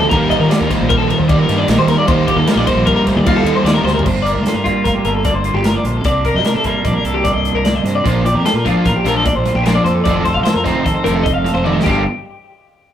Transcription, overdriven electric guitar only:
Already playing: D#4
0.12 D#3 G3 A#3 D#4
0.51 D#3 G3 A#3 D#4
0.70 G3 A#3 D#4
1.28 D#3 G3 A#3 D#4
1.48 G3 A#3 D#4
1.67 D#3 G3 A#3 D#4
2.08 D#3 G3 A#3 D#4
2.47 D#3 G3 A#3 D#4
2.67 G3 A#3 D#4
3.26 D#3 G3 A#3 D#4
3.45 G3 A#3 D#4
3.65 D#3 G3 A#3 D#4
8.04 A#2 F3 A#3 D4
8.25 muted overdriven electric guitar stroke
8.45 muted overdriven electric guitar stroke
8.65 A#2 F3 A#3 D4
8.86 muted overdriven electric guitar stroke
9.05 A#2 F3 A#3 D4
9.26 muted overdriven electric guitar stroke
9.46 muted overdriven electric guitar stroke
9.66 A#2 F3 A#3 D4
9.85 muted overdriven electric guitar stroke
10.06 C3 D#3 A3 D#4
10.25 muted overdriven electric guitar stroke
10.46 muted overdriven electric guitar stroke
10.64 C3 D#3 A3 D#4
10.85 muted overdriven electric guitar stroke
11.04 C3 D#3 A3 D#4
11.25 muted overdriven electric guitar stroke
11.45 muted overdriven electric guitar stroke
11.64 C3 D#3 A3 D#4
11.84 G2 D3 G3 A#3 D4 G4

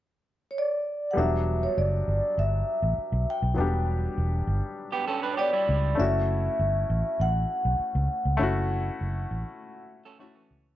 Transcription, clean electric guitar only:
4.92 B3 G4
5.08 C#4 A4
5.23 D4 B4
5.37 B3 G4
5.53 G3 E4
10.05 C#4 A4
10.20 A3 F#4
10.35 E3 C#4

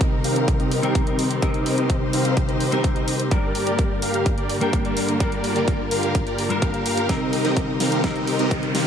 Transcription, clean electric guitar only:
Already playing: C3 G3 C4 D#4 A#4
0.82 C3 G3 C4 D#4 A#4
1.41 C3 G3 C4 D#4 A#4
2.71 C3 G3 C4 D#4 A#4
3.30 G2 G3 A#3 D4 A#4
4.60 G2 G3 A#3 D4 A#4
5.19 G2 G3 A#3 D4 A#4
6.49 G2 G3 A#3 D4 A#4
7.08 C3 G3 C4 D#4 A#4
8.03 C3 G3 C4 D#4 A#4

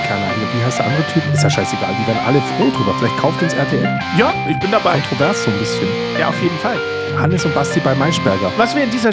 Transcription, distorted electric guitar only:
0.00 D3 A3 D4
0.30 A#2 F3 A#3
0.92 G2 D3 G3
1.23 G2 D3
1.54 C3 G3 C4
3.70 C3 G3
4.01 F3 C4 F4
4.31 C3 G3
4.61 C3 G3 C4
4.92 G3 D4 G4
5.23 A#2 F3 A#3
6.46 G2 D3 G3
7.08 G2 D3
7.39 F2 C3 F3
8.31 C3 G3 C4
8.92 G2 D3 G3

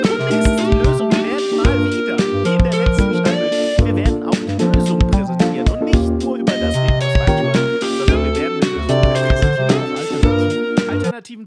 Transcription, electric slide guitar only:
0.05 A#4
0.59 G4
1.12 G4
1.66 A#4
2.19 G4
2.46 A#4
2.73 A#4
3.26 D5
6.48 D#5
7.02 C#5
7.56 A#4
7.82 G4
8.09 A4
8.63 F#4
8.89 D5
9.15 C5
9.69 A4
10.23 A#4

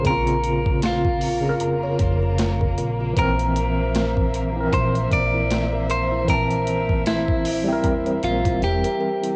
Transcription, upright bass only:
0.05 A#1
1.62 F1
2.00 F1
2.78 A#1
3.17 A#1
4.73 A#1
5.12 A#1
6.29 A#1
7.84 E1
8.24 A#1
8.62 E1

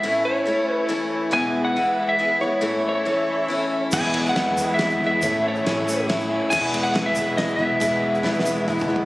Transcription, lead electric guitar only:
Already playing: E5
0.25 C#5
0.71 B4
1.33 G#5
1.65 F#5
2.09 E5
2.41 C#5
2.89 C#5
3.94 G#5
4.29 F#5
4.74 E5
5.07 E5
5.48 C#5
6.50 G#5
6.83 F#5
7.06 E5
7.37 D#5
7.56 E5

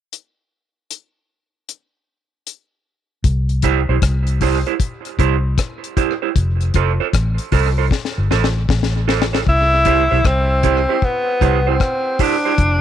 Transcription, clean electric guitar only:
3.64 E4 G4 C5
3.89 E4 G4 C5
4.42 E4 G4 C5
4.67 E4 G4 C5
5.19 E4 G4 C5
5.97 E4 G4 C5
6.22 E4 G4 C5
6.76 F4 A4 C5
7.00 F4 A4 C5
7.52 F4 A4 C5
7.78 F4 A4 C5
8.31 F4 A4 C5
9.08 F4 A4 C5
9.33 F4 A4 C5
9.86 E4 G4 C5
10.11 E4 G4 C5
10.64 E4 G4 C5
10.89 E4 G4 C5
11.41 E4 G4 C5
11.67 E4 G4 C5
12.20 E4 G4 C5
12.45 E4 G4 C5

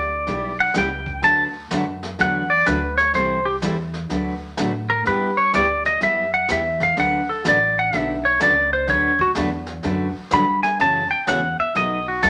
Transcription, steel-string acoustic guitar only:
0.27 G3 B3 E4 G4
0.75 G3 B3 E4 G4
1.23 D3 F#3 A3 D4 F#4 B4
1.71 D3 F#3 A3 D4 F#4 B4
2.19 D3 F#3 A3 D4 F#4 B4
2.67 D3 F#3 A3 D4 F#4 B4
3.15 E3 G3 C4 E4 A4
3.62 E3 G3 C4 E4 A4
4.11 D3 F#3 A3 D4 F#4 B4
4.59 D3 F#3 A3 D4 F#4 B4
5.06 G3 B3 E4 G4
5.54 G3 B3 E4 G4
6.02 G3 B3 E4 G4
6.48 G3 B3 E4 G4
6.96 D3 F#3 A3 D4 F#4 B4
7.44 D3 F#3 A3 D4 F#4 B4
7.93 D3 F#3 A3 D4 F#4 B4
8.40 D3 F#3 A3 D4 F#4 B4
8.87 D3 F#3 A3 D4 F#4 B4
9.36 D3 F#3 A3 D4 F#4 B4
9.83 D3 F#3 A3 D4 F#4 B4
10.32 D3 F#3 A3 D4 F#4 B4
10.79 C#3 E3 A3 C#4 F#4
11.27 C#3 E3 A3 C#4 F#4
11.75 B2 F#3 A3 D#4 F#4
12.22 B2 F#3 A3 D#4 F#4

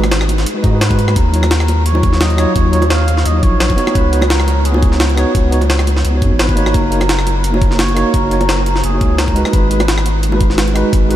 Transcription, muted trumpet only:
0.82 B4
1.16 A#4
1.86 C#5
2.21 D#5
2.56 C#5
2.91 F5
3.26 D#5
3.43 C#5
3.95 B4
4.30 A#4
4.65 G#4
6.40 B4
6.74 A#4
7.38 B4
7.44 A#4
7.79 C#5
8.14 A#4
8.84 G#4
9.18 A#4
9.53 B4

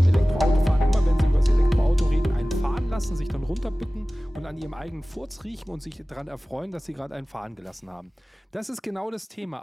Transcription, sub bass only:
0.29 F1
0.41 F1
0.93 F1
1.46 F1
1.98 F1
2.39 F1
2.51 F1
3.04 F1
3.56 F1
4.09 F1
4.50 F1
4.62 F1
5.14 F1
5.67 F1
6.19 F1
6.60 F1
6.72 F1
7.25 F1
7.77 F1
8.30 F1

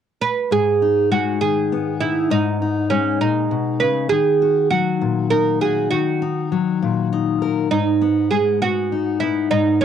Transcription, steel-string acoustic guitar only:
0.51 G#2
0.82 D#4
1.11 G#3
1.42 D#3
1.72 B3
2.02 D#4
2.30 G#2
2.62 D#4
2.91 G#3
3.21 A#2
3.51 B2
3.81 C#3
4.11 D#3
4.42 F#4
4.71 F#3
5.01 A#2
5.32 D#4
5.62 F#4
5.92 D#3
6.22 D#4
6.52 F#3
6.82 A#2
7.13 D#4
7.42 A#4
7.71 G#2
8.01 B3
8.32 G#3
8.62 B3
8.92 D#4
9.22 B3
9.51 G#2
9.81 B3

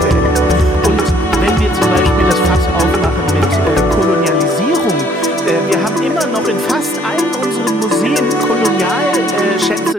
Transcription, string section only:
Already playing: D3
0.11 F#3 A3 F#4
2.06 B3
4.00 D3 G3 B3 E4
5.96 D4
7.91 F#3 A3 F#4
9.86 E4

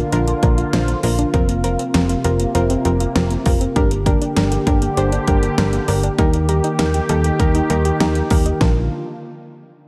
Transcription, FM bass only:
0.12 A#1
0.43 A#1
0.73 A#1
1.03 A#1
1.34 F1
1.94 F1
2.25 F1
2.55 F1
2.85 F1
3.15 F1
3.46 F1
3.76 G1
4.37 G1
4.67 G1
4.97 G1
5.28 G1
5.58 G1
5.88 G1
6.18 D#2
6.79 D#2
7.09 D#2
7.40 D#2
7.70 D#2
8.00 D#2
8.31 D#2
8.61 A#1

